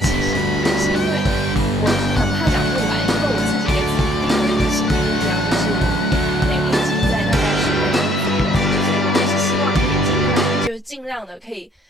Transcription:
Already playing: twelve-string acoustic guitar D4, lead electric guitar B5
0.04 fingered electric bass G1, overdriven electric guitar G2 D3 G3 B3 D4 G4, twelve-string acoustic guitar B3, kick, open hi-hat
0.33 fingered electric bass D2, twelve-string acoustic guitar B3, lead electric guitar B5, open hi-hat
0.64 twelve-string acoustic guitar D4, lead electric guitar B5, snare, open hi-hat
0.95 twelve-string acoustic guitar B3, lead electric guitar G5, open hi-hat
1.25 fingered electric bass G1, overdriven electric guitar G2 D3 G3 B3 D4 G4, twelve-string acoustic guitar D4, kick, open hi-hat
1.56 twelve-string acoustic guitar B3, kick, open hi-hat
1.87 twelve-string acoustic guitar B3, lead electric guitar G5, snare, open hi-hat
2.17 twelve-string acoustic guitar D4, lead electric guitar F#5, kick, open hi-hat
2.46 fingered electric bass D2, overdriven electric guitar D3 F#3 A3 D4 F#4, twelve-string acoustic guitar A3, kick, open hi-hat
2.76 fingered electric bass A1, twelve-string acoustic guitar A3, lead electric guitar F#5, open hi-hat
3.08 twelve-string acoustic guitar D4, snare, open hi-hat
3.35 twelve-string acoustic guitar A3, lead electric guitar F#5, open hi-hat
3.66 fingered electric bass D2, overdriven electric guitar D3 F#3 A3 D4, twelve-string acoustic guitar D4, lead electric guitar D5, kick, open hi-hat
3.71 overdriven electric guitar F#4
3.99 twelve-string acoustic guitar A3, kick, open hi-hat
4.29 twelve-string acoustic guitar A3, snare, open hi-hat
4.46 snare
4.57 twelve-string acoustic guitar D4, lead electric guitar D5, kick, snare, open hi-hat
4.88 fingered electric bass D2, overdriven electric guitar D3 F#3 A3, lead electric guitar F#5, kick, open hi-hat
4.92 twelve-string acoustic guitar A3, overdriven electric guitar D4 F#4
5.20 fingered electric bass A1, twelve-string acoustic guitar A3, open hi-hat
5.51 twelve-string acoustic guitar D4, snare, open hi-hat
5.81 twelve-string acoustic guitar A3, kick, open hi-hat
6.12 fingered electric bass D2, overdriven electric guitar D3 F#3 A3 D4 F#4, twelve-string acoustic guitar D4, kick, open hi-hat
6.42 twelve-string acoustic guitar A3, kick, open hi-hat
6.72 twelve-string acoustic guitar A3, lead electric guitar A5, snare, open hi-hat
7.03 fingered electric bass B1, twelve-string acoustic guitar D4, kick, open hi-hat
7.18 fingered electric bass A1
7.33 fingered electric bass G1, overdriven electric guitar G2 D3 G3 B3 D4 G4, twelve-string acoustic guitar B3, ambient pad G4 B4 D5 B5, lead electric guitar G5, kick, crash
7.62 fingered electric bass D2, twelve-string acoustic guitar B3, crash
7.93 twelve-string acoustic guitar B3, lead electric guitar E5, snare, crash
8.23 distorted electric guitar D3 G3, twelve-string acoustic guitar B3, crash
8.28 distorted electric guitar G2
8.40 kick
8.53 fingered electric bass G1, twelve-string acoustic guitar D4, lead electric guitar D5, kick, crash
8.71 snare
8.83 twelve-string acoustic guitar G4, crash
9.14 twelve-string acoustic guitar D4, lead electric guitar D5, snare, crash
9.44 twelve-string acoustic guitar B3, crash
9.75 fingered electric bass G1, overdriven electric guitar G2 D3 G3 B3 D4 G4, twelve-string acoustic guitar B3, lead electric guitar D5, ambient pad A5, kick, crash
10.06 fingered electric bass D2, twelve-string acoustic guitar B3, crash
10.36 twelve-string acoustic guitar B3, snare, crash

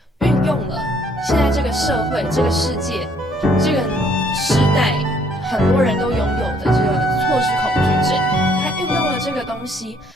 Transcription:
0.21 upright piano B1 B2 D3 F#3 B3 F#4, double bass B1
0.76 bandoneon A5
1.03 bandoneon G5
1.17 bandoneon F#5
1.29 upright piano C#2 C#3 G#3 B3 E4, double bass C#2, bandoneon E5
1.57 bandoneon G#5
1.71 bandoneon F#5
1.82 upright piano G#1 G#2, double bass G#1
2.11 double bass D2, bandoneon E5
2.18 upright piano C#2
2.23 upright piano D2, bandoneon D5
2.29 upright piano D#2
2.36 upright piano E2 E3 G#3 B3 G#4, double bass E2, bandoneon C#5
2.64 bandoneon B4
2.77 bandoneon C#5
3.19 bandoneon B4
3.31 bandoneon D5
3.43 double bass F#1, upright piano F#2 D3 F#3 A3 C4 F#4
3.89 violin G#5
3.96 double bass F#1, upright piano F#2 F#3, violin A5
4.38 violin G5
4.49 upright piano G1 G2 D3 A3 B3 G4, double bass G1, violin B5
5.04 bandoneon A5
5.30 bandoneon G5
5.44 bandoneon F#5
5.58 double bass F#1, upright piano F#2 C#3 F#3 A#3 F#4, bandoneon E5
5.85 bandoneon A#5
5.98 bandoneon F#5
6.11 double bass C#2, upright piano C#2 C#3, bandoneon E5
6.26 bandoneon F#5
6.39 bandoneon G5
6.65 upright piano B1 B2 D3 B3 C#4 F#4, double bass B1, bandoneon F#5
7.21 violin A5
7.49 violin B5
7.76 double bass F#1, upright piano F#1 F#2 D3 B3 C#4 F#4, violin A5
8.05 violin B5
8.32 double bass F#1, upright piano F#2 F#3, violin C#6
8.89 double bass B1, upright piano B1 C#4 D4 B4, bandoneon F#5, violin D6

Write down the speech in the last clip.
运用了现在这个社会、这个世界、这个世代很多人都拥有的这个错失恐惧症，它运用了这个东西，